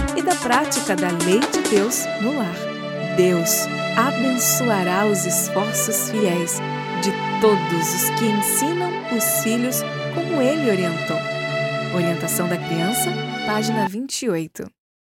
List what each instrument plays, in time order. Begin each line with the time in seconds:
0.08 synth pluck D4, closed hi-hat, shaker
0.19 synth pluck D4, closed hi-hat, shaker
0.31 synth pluck D4, open hi-hat, shaker
0.42 synth pluck E4, closed hi-hat, shaker
0.53 synth pluck D4, clap, closed hi-hat, shaker
0.64 synth pluck C#4, closed hi-hat, shaker
0.75 synth pluck D4, open hi-hat, shaker
0.87 synth pluck D4, closed hi-hat, shaker
0.98 synth pluck D4, closed hi-hat, shaker
1.09 synth pluck E4, closed hi-hat, shaker
1.20 synth pluck E4, snare, open hi-hat, shaker
1.31 synth pluck D4, closed hi-hat, shaker
1.43 synth pluck A4, snare, clap, closed hi-hat, shaker
1.54 synth pluck F#4, snare, closed hi-hat, shaker
1.65 synth pluck F#4, snare, open hi-hat, shaker
1.76 synth pluck D4, snare, closed hi-hat, shaker
1.87 supersaw synth D3 F#3 A3 D4 A4, violin section E5
2.55 violin section D5
3.00 violin section E5
5.46 supersaw synth D3 G3 B3 G4 B4, violin section D5
6.13 violin section B4
6.58 violin section A4
9.04 supersaw synth C#3 D3 A3 F#4 A4, violin section E5
9.71 violin section D5
10.16 violin section E5
12.62 supersaw synth B3, violin section F#5
13.29 violin section F#5
13.74 violin section A5